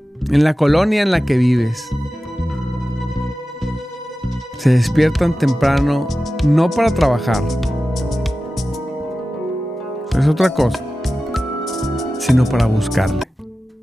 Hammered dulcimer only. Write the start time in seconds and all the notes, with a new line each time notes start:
5.16 E3
5.32 B3
5.48 E3
5.63 E4
5.78 E3
6.09 B3
6.40 E3
6.56 E4
6.71 E3
6.87 G#4
7.02 E3
7.18 B3
7.33 E3
7.49 E4
7.64 D#3
7.95 G#3
8.26 D#3
8.41 B3
8.57 D#3
8.72 D#4
8.88 D#3
9.03 G#3
9.19 B3
9.34 F#3
9.49 G#3
9.80 G#3
9.95 B3
10.11 C#3
10.42 E3
10.73 C#3
10.89 G#3
11.04 C#3
11.19 C#4
11.35 C#3
11.51 E3
11.66 C#3
11.82 G#3
11.97 C#3
12.28 E3
12.59 D3
12.74 D4
12.90 D3
13.06 F#4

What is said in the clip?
en la colonia en la que vives, se despiertan temprano no para trabajar, es otra cosa, sino para buscarle.